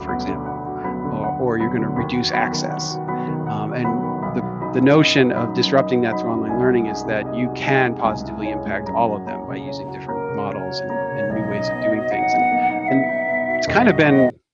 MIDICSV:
0, 0, Header, 1, 3, 480
1, 0, Start_track
1, 0, Key_signature, 5, "major"
1, 0, Tempo, 756620
1, 1242, Time_signature, 3, 2, 24, 8
1, 4608, Tempo, 808625
1, 7488, Tempo, 783290
1, 8827, End_track
2, 0, Start_track
2, 0, Title_t, "Flute"
2, 0, Program_c, 0, 73
2, 6292, Note_on_c, 0, 70, 56
2, 6540, Note_on_c, 0, 73, 62
2, 6549, Note_off_c, 0, 70, 0
2, 7014, Note_on_c, 0, 75, 82
2, 7023, Note_off_c, 0, 73, 0
2, 7487, Note_on_c, 0, 78, 86
2, 7496, Note_off_c, 0, 75, 0
2, 7956, Note_on_c, 0, 76, 76
2, 7966, Note_off_c, 0, 78, 0
2, 8447, Note_on_c, 0, 75, 86
2, 8456, Note_off_c, 0, 76, 0
2, 8827, Note_off_c, 0, 75, 0
2, 8827, End_track
3, 0, Start_track
3, 0, Title_t, "Grand piano"
3, 0, Program_c, 1, 0
3, 0, Control_c, 1, 64, 127
3, 0, Note_on_c, 1, 38, 57
3, 0, Note_on_c, 1, 66, 49
3, 0, Note_on_c, 1, 83, 58
3, 54, Note_off_c, 1, 83, 0
3, 54, Note_on_c, 1, 59, 42
3, 54, Note_on_c, 1, 83, 49
3, 55, Note_on_c, 1, 54, 42
3, 55, Note_on_c, 1, 78, 45
3, 120, Note_off_c, 1, 66, 0
3, 157, Note_off_c, 1, 83, 0
3, 158, Note_off_c, 1, 78, 0
3, 173, Note_on_c, 1, 50, 51
3, 291, Note_on_c, 1, 78, 50
3, 362, Note_off_c, 1, 50, 0
3, 418, Note_on_c, 1, 66, 47
3, 482, Note_off_c, 1, 78, 0
3, 506, Note_off_c, 1, 59, 0
3, 507, Note_off_c, 1, 54, 0
3, 533, Note_on_c, 1, 54, 42
3, 533, Note_on_c, 1, 78, 48
3, 535, Note_on_c, 1, 83, 50
3, 536, Note_on_c, 1, 59, 47
3, 606, Note_off_c, 1, 66, 0
3, 639, Note_off_c, 1, 78, 0
3, 641, Note_off_c, 1, 83, 0
3, 660, Note_on_c, 1, 50, 53
3, 784, Note_on_c, 1, 78, 54
3, 845, Note_off_c, 1, 50, 0
3, 895, Note_on_c, 1, 66, 47
3, 965, Note_off_c, 1, 78, 0
3, 982, Note_off_c, 1, 54, 0
3, 983, Note_off_c, 1, 59, 0
3, 1012, Note_on_c, 1, 78, 50
3, 1014, Note_on_c, 1, 54, 49
3, 1016, Note_on_c, 1, 59, 46
3, 1018, Note_on_c, 1, 83, 53
3, 1080, Note_off_c, 1, 66, 0
3, 1115, Note_off_c, 1, 78, 0
3, 1118, Note_off_c, 1, 83, 0
3, 1129, Note_on_c, 1, 50, 52
3, 1223, Note_off_c, 1, 54, 0
3, 1224, Note_off_c, 1, 59, 0
3, 1244, Note_on_c, 1, 83, 54
3, 1245, Note_off_c, 1, 50, 0
3, 1246, Note_on_c, 1, 39, 60
3, 1253, Control_c, 1, 64, 0
3, 1254, Note_off_c, 1, 38, 0
3, 1358, Control_c, 1, 64, 127
3, 1360, Note_on_c, 1, 66, 53
3, 1433, Note_off_c, 1, 83, 0
3, 1474, Note_off_c, 1, 39, 0
3, 1477, Note_on_c, 1, 54, 43
3, 1478, Note_on_c, 1, 78, 46
3, 1479, Note_on_c, 1, 59, 45
3, 1481, Note_on_c, 1, 83, 52
3, 1551, Note_off_c, 1, 66, 0
3, 1586, Note_off_c, 1, 78, 0
3, 1588, Note_off_c, 1, 83, 0
3, 1597, Note_on_c, 1, 51, 49
3, 1715, Note_on_c, 1, 78, 53
3, 1790, Note_off_c, 1, 51, 0
3, 1839, Note_on_c, 1, 66, 51
3, 1910, Note_off_c, 1, 78, 0
3, 1934, Note_off_c, 1, 54, 0
3, 1935, Note_off_c, 1, 59, 0
3, 1952, Note_on_c, 1, 78, 50
3, 1953, Note_on_c, 1, 54, 47
3, 1956, Note_on_c, 1, 59, 50
3, 1957, Note_on_c, 1, 83, 55
3, 2032, Note_off_c, 1, 66, 0
3, 2064, Note_off_c, 1, 78, 0
3, 2067, Note_off_c, 1, 83, 0
3, 2076, Note_on_c, 1, 51, 53
3, 2198, Note_on_c, 1, 78, 57
3, 2270, Note_off_c, 1, 51, 0
3, 2315, Note_on_c, 1, 66, 50
3, 2391, Note_off_c, 1, 78, 0
3, 2411, Note_off_c, 1, 54, 0
3, 2413, Note_off_c, 1, 59, 0
3, 2437, Note_on_c, 1, 78, 51
3, 2439, Note_on_c, 1, 54, 47
3, 2439, Note_on_c, 1, 59, 49
3, 2439, Note_on_c, 1, 83, 56
3, 2510, Note_off_c, 1, 66, 0
3, 2547, Note_off_c, 1, 78, 0
3, 2548, Note_off_c, 1, 83, 0
3, 2554, Note_on_c, 1, 51, 49
3, 2657, Note_off_c, 1, 54, 0
3, 2657, Note_off_c, 1, 59, 0
3, 2678, Note_off_c, 1, 51, 0
3, 2680, Note_on_c, 1, 83, 53
3, 2681, Note_on_c, 1, 35, 64
3, 2692, Control_c, 1, 64, 0
3, 2793, Control_c, 1, 64, 127
3, 2804, Note_on_c, 1, 66, 48
3, 2874, Note_off_c, 1, 83, 0
3, 2915, Note_off_c, 1, 35, 0
3, 2925, Note_on_c, 1, 54, 42
3, 2925, Note_on_c, 1, 75, 46
3, 2930, Note_on_c, 1, 63, 42
3, 2930, Note_on_c, 1, 83, 47
3, 2996, Note_off_c, 1, 66, 0
3, 3032, Note_off_c, 1, 75, 0
3, 3035, Note_off_c, 1, 83, 0
3, 3045, Note_on_c, 1, 42, 54
3, 3164, Note_on_c, 1, 75, 50
3, 3237, Note_off_c, 1, 42, 0
3, 3281, Note_on_c, 1, 66, 49
3, 3356, Note_off_c, 1, 75, 0
3, 3380, Note_off_c, 1, 54, 0
3, 3382, Note_off_c, 1, 63, 0
3, 3399, Note_on_c, 1, 54, 41
3, 3399, Note_on_c, 1, 75, 46
3, 3401, Note_on_c, 1, 83, 50
3, 3402, Note_on_c, 1, 63, 44
3, 3475, Note_off_c, 1, 66, 0
3, 3510, Note_off_c, 1, 75, 0
3, 3511, Note_off_c, 1, 83, 0
3, 3521, Note_on_c, 1, 42, 50
3, 3641, Note_on_c, 1, 75, 54
3, 3715, Note_off_c, 1, 42, 0
3, 3758, Note_on_c, 1, 66, 45
3, 3834, Note_off_c, 1, 75, 0
3, 3856, Note_off_c, 1, 54, 0
3, 3857, Note_off_c, 1, 63, 0
3, 3879, Note_on_c, 1, 54, 43
3, 3880, Note_on_c, 1, 75, 47
3, 3881, Note_on_c, 1, 63, 43
3, 3884, Note_on_c, 1, 83, 52
3, 3951, Note_off_c, 1, 66, 0
3, 3989, Note_off_c, 1, 75, 0
3, 3991, Note_off_c, 1, 83, 0
3, 3999, Note_on_c, 1, 42, 46
3, 4095, Note_off_c, 1, 54, 0
3, 4097, Note_off_c, 1, 63, 0
3, 4116, Note_on_c, 1, 36, 56
3, 4116, Note_on_c, 1, 80, 52
3, 4120, Note_off_c, 1, 42, 0
3, 4132, Control_c, 1, 64, 0
3, 4236, Control_c, 1, 64, 127
3, 4239, Note_on_c, 1, 66, 48
3, 4311, Note_off_c, 1, 80, 0
3, 4352, Note_off_c, 1, 36, 0
3, 4359, Note_on_c, 1, 75, 39
3, 4361, Note_on_c, 1, 56, 36
3, 4361, Note_on_c, 1, 80, 42
3, 4362, Note_on_c, 1, 63, 38
3, 4434, Note_off_c, 1, 66, 0
3, 4470, Note_off_c, 1, 75, 0
3, 4471, Note_off_c, 1, 80, 0
3, 4474, Note_on_c, 1, 48, 46
3, 4605, Note_on_c, 1, 75, 48
3, 4671, Note_off_c, 1, 48, 0
3, 4719, Note_on_c, 1, 66, 43
3, 4792, Note_off_c, 1, 75, 0
3, 4815, Note_off_c, 1, 56, 0
3, 4815, Note_off_c, 1, 63, 0
3, 4839, Note_on_c, 1, 56, 41
3, 4840, Note_on_c, 1, 75, 37
3, 4842, Note_on_c, 1, 63, 38
3, 4842, Note_on_c, 1, 80, 44
3, 4907, Note_off_c, 1, 66, 0
3, 4945, Note_off_c, 1, 75, 0
3, 4946, Note_off_c, 1, 80, 0
3, 4953, Note_on_c, 1, 48, 41
3, 5051, Note_off_c, 1, 56, 0
3, 5053, Note_off_c, 1, 63, 0
3, 5073, Note_off_c, 1, 48, 0
3, 5073, Note_on_c, 1, 37, 49
3, 5073, Note_on_c, 1, 80, 42
3, 5084, Control_c, 1, 64, 0
3, 5189, Control_c, 1, 64, 127
3, 5194, Note_on_c, 1, 64, 38
3, 5264, Note_off_c, 1, 80, 0
3, 5305, Note_off_c, 1, 37, 0
3, 5312, Note_on_c, 1, 56, 39
3, 5312, Note_on_c, 1, 73, 41
3, 5314, Note_on_c, 1, 80, 41
3, 5315, Note_on_c, 1, 61, 37
3, 5386, Note_off_c, 1, 64, 0
3, 5421, Note_off_c, 1, 73, 0
3, 5422, Note_off_c, 1, 80, 0
3, 5436, Note_on_c, 1, 44, 39
3, 5532, Note_off_c, 1, 56, 0
3, 5533, Note_off_c, 1, 61, 0
3, 5557, Note_off_c, 1, 44, 0
3, 5558, Note_on_c, 1, 82, 42
3, 5559, Note_on_c, 1, 42, 46
3, 5567, Control_c, 1, 64, 0
3, 5679, Note_on_c, 1, 66, 38
3, 5683, Control_c, 1, 64, 127
3, 5753, Note_off_c, 1, 82, 0
3, 5795, Note_off_c, 1, 42, 0
3, 5796, Note_on_c, 1, 58, 30
3, 5796, Note_on_c, 1, 73, 34
3, 5799, Note_on_c, 1, 61, 32
3, 5799, Note_on_c, 1, 82, 37
3, 5875, Note_off_c, 1, 66, 0
3, 5909, Note_off_c, 1, 73, 0
3, 5910, Note_off_c, 1, 82, 0
3, 5920, Note_on_c, 1, 49, 41
3, 6037, Note_on_c, 1, 73, 42
3, 6117, Note_off_c, 1, 49, 0
3, 6160, Note_on_c, 1, 66, 36
3, 6237, Note_off_c, 1, 73, 0
3, 6264, Note_off_c, 1, 58, 0
3, 6265, Note_off_c, 1, 61, 0
3, 6280, Note_on_c, 1, 58, 34
3, 6280, Note_on_c, 1, 73, 35
3, 6283, Note_on_c, 1, 82, 39
3, 6284, Note_on_c, 1, 61, 33
3, 6359, Note_off_c, 1, 66, 0
3, 6394, Note_off_c, 1, 73, 0
3, 6395, Note_off_c, 1, 82, 0
3, 6401, Note_on_c, 1, 49, 39
3, 6522, Note_on_c, 1, 73, 39
3, 6599, Note_off_c, 1, 49, 0
3, 6637, Note_on_c, 1, 66, 37
3, 6719, Note_off_c, 1, 73, 0
3, 6744, Note_off_c, 1, 58, 0
3, 6745, Note_off_c, 1, 61, 0
3, 6761, Note_on_c, 1, 58, 33
3, 6761, Note_on_c, 1, 61, 36
3, 6762, Note_on_c, 1, 73, 36
3, 6764, Note_on_c, 1, 82, 38
3, 6837, Note_off_c, 1, 66, 0
3, 6875, Note_off_c, 1, 73, 0
3, 6876, Note_off_c, 1, 82, 0
3, 6882, Note_on_c, 1, 49, 35
3, 6982, Note_off_c, 1, 58, 0
3, 6982, Note_off_c, 1, 61, 0
3, 7004, Note_on_c, 1, 35, 54
3, 7006, Note_off_c, 1, 49, 0
3, 7022, Control_c, 1, 64, 0
3, 7123, Note_on_c, 1, 63, 42
3, 7143, Control_c, 1, 64, 127
3, 7245, Note_on_c, 1, 59, 40
3, 7319, Note_off_c, 1, 63, 0
3, 7368, Note_on_c, 1, 66, 45
3, 7439, Note_off_c, 1, 59, 0
3, 7489, Note_on_c, 1, 63, 41
3, 7559, Note_off_c, 1, 66, 0
3, 7614, Note_on_c, 1, 59, 42
3, 7680, Note_off_c, 1, 63, 0
3, 7731, Note_on_c, 1, 58, 39
3, 7800, Note_off_c, 1, 59, 0
3, 7846, Note_off_c, 1, 58, 0
3, 7847, Note_on_c, 1, 63, 42
3, 7962, Note_on_c, 1, 59, 45
3, 8035, Note_off_c, 1, 63, 0
3, 8085, Note_on_c, 1, 63, 40
3, 8152, Note_off_c, 1, 59, 0
3, 8201, Note_on_c, 1, 59, 44
3, 8274, Note_off_c, 1, 63, 0
3, 8321, Note_on_c, 1, 66, 41
3, 8393, Note_off_c, 1, 59, 0
3, 8413, Note_off_c, 1, 35, 0
3, 8436, Note_on_c, 1, 27, 52
3, 8441, Note_on_c, 1, 39, 56
3, 8442, Note_off_c, 1, 66, 0
3, 8451, Control_c, 1, 64, 0
3, 8558, Control_c, 1, 64, 127
3, 8562, Note_on_c, 1, 66, 46
3, 8687, Note_on_c, 1, 59, 38
3, 8758, Note_off_c, 1, 66, 0
3, 8827, Note_off_c, 1, 27, 0
3, 8827, Note_off_c, 1, 39, 0
3, 8827, Note_off_c, 1, 59, 0
3, 8827, End_track
0, 0, End_of_file